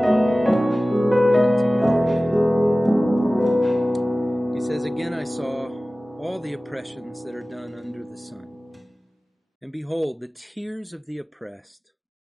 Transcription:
Already playing: F#1 F#2 A3 B3 F#4 E5 F#5
0.03 A3 B3 F#4 D#5
0.46 B1 B2 C#5
0.91 G#3 B3 G#4
1.11 B4
1.34 G#3 B3 G#4 D#5
1.81 E1 E2 E5
2.31 G#3 B3 G#4
2.85 B1 G#3 B3 G#4
2.96 F#2
3.05 F#3
3.14 B3
3.23 D#4
3.32 F#4
3.38 B4

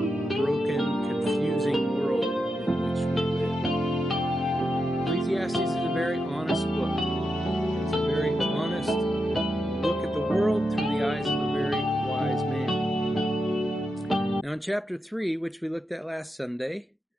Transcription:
Already playing: G2 A#2 D3 G3 A#3 D4 F4 G4
0.04 D#4
0.31 A4
0.77 G3 A#3 D4 F4 G4 A#4
1.24 G3 A#3 D4 G4 A4
1.72 G3 A#3 D4 A#4
2.23 C5
2.67 F2 C3 F3 A3 C4 F4 A4
3.17 A4
3.63 F3 A3 C4 D4 F4
4.11 G4
4.58 F3 A3 C4 G4
5.07 F3 A3 C4 F4
5.55 F3 A3 C4 F4 G4
6.49 E2 C#3 E3 G3 A3 C#4 E4 G4 A4
6.98 F#4
7.45 G3 A3 C#4 F#4
7.93 A4
8.38 G3 A3 C#4 G4 B4
8.87 G3 A3 C#4 E4 A4
9.35 G3 A3 C#4 E4 B4
9.84 C5
10.30 D2 A2 F#3 A3 D4 F#4 A4
10.78 A4
11.25 D3 A3 D4 F#4 F#5
11.72 G4
12.20 D3 A3 D4 F#5
12.68 F#3 A3 D4 F#4
13.15 F#3 A3 D4 F#4 A4
14.10 G2 A#2 D3 G3 A#3 D4 G4

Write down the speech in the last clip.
broken, confusing world in which we live. Ecclesiastes is a very honest book. It's a very honest look at the world through the eyes of a very wise man. Now, in chapter 3, which we looked at last Sunday,